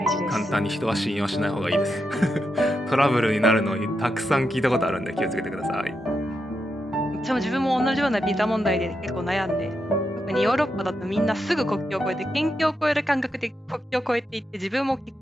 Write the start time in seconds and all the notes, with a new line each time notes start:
Already playing: F#2 D3 F#3 D5 F#5 A5
0.06 D4 B5
0.49 D3
0.91 G2
1.32 D3
1.72 G3 D5
2.15 D3
2.58 B3 D5
3.01 D3
3.43 A2 C#5
3.88 E3
4.31 G3
4.73 E3 E5
5.17 C#4 F#5
5.62 E3 G5
6.05 D2 D5
6.50 A2
6.93 D3 A5
7.36 F#3
7.79 A3 F#5
8.22 F#3 F#5
8.65 E2 E5
9.06 B2
9.47 E3 D5
9.90 G3 C#5
10.32 B3 B4
10.74 G3
11.16 G2 D5
11.58 D3
11.99 B3 F#5
12.41 D4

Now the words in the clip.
簡単に人は信用しない方がいいです。トラブルになるのにたくさん聞いたことあるんで気をつけてください。私も自分も同じようなビザ問題で結構悩んで特にヨーロッパだとみんなすぐ国境を越えて県境を越える感覚で国境を越えていって自分も